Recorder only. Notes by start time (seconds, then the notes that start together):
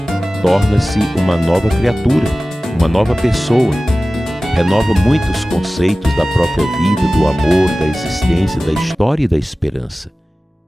0.08 F5
0.21 E5
0.46 F5
0.87 G5
1.15 E5
1.70 G5
1.84 F#5
2.09 E5
3.07 F5
3.11 E5
3.49 F#5
3.73 G#5
3.88 E5
4.42 F#5
4.56 G#5
4.68 A#5
4.95 G#5
6.05 A#5
6.58 C6
6.63 B5
6.97 A5
7.39 A5
7.44 G#5
7.94 F#5
8.47 A5
8.76 B5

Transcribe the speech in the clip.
torna-se uma nova criatura, uma nova pessoa. Renova muitos conceitos da própria vida, do amor, da existência, da história e da esperança.